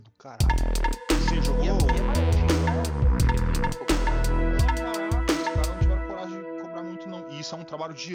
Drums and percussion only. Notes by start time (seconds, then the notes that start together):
0.40 kick, closed hi-hat
0.50 low woodblock
0.58 closed hi-hat
0.75 closed hi-hat
0.84 low woodblock
0.93 closed hi-hat
1.10 snare, closed hi-hat
1.28 low woodblock
1.45 closed hi-hat
1.80 kick, closed hi-hat
1.89 low woodblock
1.97 closed hi-hat
2.15 closed hi-hat
2.32 kick, closed hi-hat
2.50 snare, closed hi-hat
2.67 low woodblock
2.85 closed hi-hat
3.02 kick
3.20 kick, closed hi-hat
3.29 low woodblock
3.37 closed hi-hat
3.55 closed hi-hat
3.64 low woodblock
3.72 closed hi-hat
3.89 snare, closed hi-hat
4.07 low woodblock
4.24 closed hi-hat
4.59 kick, closed hi-hat
4.68 low woodblock
4.77 closed hi-hat
4.94 closed hi-hat
5.11 kick, closed hi-hat
5.29 snare, closed hi-hat
5.47 low woodblock
5.55 kick
5.64 closed hi-hat
5.81 kick